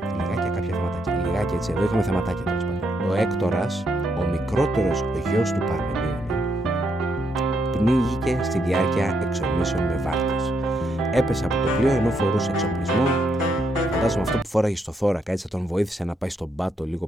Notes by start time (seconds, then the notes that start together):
0.02 G2 C4 C5 D5
0.19 F2 C4 C5 D5
0.37 F3 F4 F5
0.72 A3 A4 C5
1.06 C2 F3 F4 F5
1.24 A3 A4 C5
1.42 A3 A4 C5
1.59 A#1
1.76 A#3 A#4 C5
1.93 F3 F4 F5
2.11 A#3 A#4 C5
2.46 F2 F3 F4 F5
2.82 F2 A#3 A#4 C5
2.99 G2 A#3 A#4 C5
3.17 F3 F4 F5
3.51 B3 B4 D5
3.86 D2 F3 F4 F5
4.04 B3 B4 D5
4.21 B3 B4 D5
4.39 C2
4.56 G3 G4 C5
4.73 E3 E4 E5
4.91 G3 G4 C5
5.25 G2 E3 E4 E5
5.61 G3 G4 C5
5.78 A#1 G3 G4 C5
5.95 D3 D4 D5
6.29 F3 F4 G4
6.64 F2 D3 D4 D5
6.82 F3 F4 G4
6.99 F3 F4 G4
7.17 C2
7.35 C3 C4 C5
7.52 C3 C4 C5
7.87 C3 C4 C5
8.04 C2
8.22 E3 E4 G4
8.39 E2 E3 E4 G4
8.56 F2
8.74 C3 C4 C5
9.08 F3 E4 F4
9.42 C2 C3 C4 C5
9.60 E3 E4 F4
9.77 F3 E4 F4
9.94 C2
10.12 C3 C4 C5
10.29 C3 C4 C5
10.63 C3 C4 C5
10.81 E2
10.98 E3 E4 G4
11.15 D2 E3 E4 G4
11.32 C2
11.50 C3 C4 C5
11.67 D3
11.84 E3 E4 G4
12.19 G2 C3 C4 C5
12.37 E3 E4 G4
12.54 E3 E4 G4
12.71 F2
12.88 C3 E3 C4 C5
13.05 C3 F3 C4 C5
13.40 C3 E3 C4 C5
13.58 C2
13.75 E3 E4 F4
13.92 C2 C3 E3 E4 A4
14.09 A#1
14.26 D3 E3 D4 D5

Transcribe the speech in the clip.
Λιγάκια κάποια θεματάκια. Λιγάκια έτσι, εδώ είχαμε θεματάκια τέλος πάντων. Ο Έκτορας, ο μικρότερος γιος του Παρμενίωνα, πνίγηκε στη διάρκεια εξορμήσεων με βάρκες. Έπεσε από το πλοίο ενώ φορούσε εξοπλισμό. Φαντάζομαι αυτό που φόραγε στο θώρακα έτσι θα τον βοήθησε να πάει στον πάτο λίγο